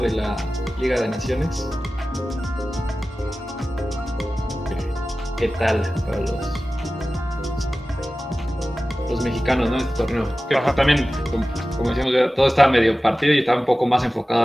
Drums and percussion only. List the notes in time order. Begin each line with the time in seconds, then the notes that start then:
0.08 kick, shaker
0.24 low woodblock, shaker
0.38 shaker
0.54 shaker
0.67 kick, cross-stick, shaker
0.83 shaker
0.97 shaker
1.12 low woodblock, shaker
1.26 kick, shaker
1.42 djembe slap, djembe tone, djembe bass, shaker
1.55 shaker
1.71 djembe slap, djembe tone, shaker
1.85 kick, cross-stick, shaker
2.01 low woodblock, shaker
2.15 djembe tone, djembe bass, shaker
2.30 djembe slap, shaker
2.44 kick, shaker
2.60 shaker
2.73 djembe tone, shaker
2.89 djembe tone, low woodblock, shaker
3.02 kick, cross-stick, shaker
3.19 djembe bass, shaker
3.32 shaker
3.48 djembe slap, shaker
3.61 kick, shaker
3.78 djembe slap, djembe tone, djembe bass, low woodblock, shaker
3.91 shaker
4.06 djembe slap, djembe tone, shaker
4.20 kick, cross-stick, shaker
4.37 shaker
4.50 djembe tone, shaker
4.66 djembe slap, low woodblock, shaker
4.79 kick, shaker
4.96 shaker
5.09 shaker
5.25 shaker
5.38 kick, cross-stick, shaker
5.54 low woodblock, shaker
5.68 shaker
5.84 shaker
5.97 kick, shaker
6.13 djembe slap, djembe tone, djembe bass, low woodblock, shaker
6.27 shaker
6.41 djembe slap, djembe tone, shaker
6.55 kick, cross-stick, shaker
6.72 shaker
6.84 djembe tone, djembe bass, shaker
7.00 djembe slap, low woodblock, shaker
7.14 kick, shaker
7.31 shaker
7.43 djembe tone, shaker
7.59 djembe tone, shaker
7.73 kick, cross-stick, shaker
7.89 djembe bass, low woodblock, shaker
8.03 shaker
8.19 djembe slap, shaker
8.32 kick, shaker
8.47 djembe slap, djembe tone, djembe bass, shaker
8.62 shaker
8.77 djembe slap, djembe tone, low woodblock, shaker
8.91 kick, cross-stick, shaker
9.07 shaker
9.20 djembe tone, shaker
9.36 djembe slap, shaker
9.50 kick, shaker
9.65 low woodblock, shaker
9.79 shaker
9.95 shaker
10.08 kick, cross-stick, shaker
10.25 shaker
10.38 shaker
10.53 low woodblock, shaker
10.67 kick, shaker
10.83 djembe slap, djembe tone, djembe bass, shaker
10.97 shaker
11.12 djembe slap, djembe tone, shaker
11.26 kick, cross-stick, shaker
11.42 low woodblock, shaker
11.55 djembe tone, djembe bass, shaker
11.71 djembe slap, shaker
11.85 kick, shaker